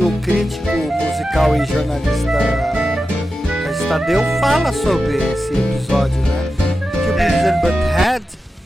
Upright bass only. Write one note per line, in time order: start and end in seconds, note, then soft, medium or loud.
0.00 0.49 B1 medium
0.63 1.19 F2 medium
1.33 1.63 C2 medium
1.69 1.99 B1 medium
2.04 2.60 A#1 medium
2.73 3.30 F2 medium
3.44 4.00 E2 medium
4.13 4.70 B1 medium
4.84 5.12 A1 medium
5.19 5.49 A1 medium
5.54 5.84 B1 medium
5.88 6.19 C2 medium
6.23 6.57 D2 medium
6.58 6.93 F#2 medium
6.94 7.28 F2 medium
7.28 7.63 E2 medium
7.63 7.98 D#2 medium
7.99 8.04 C#2 medium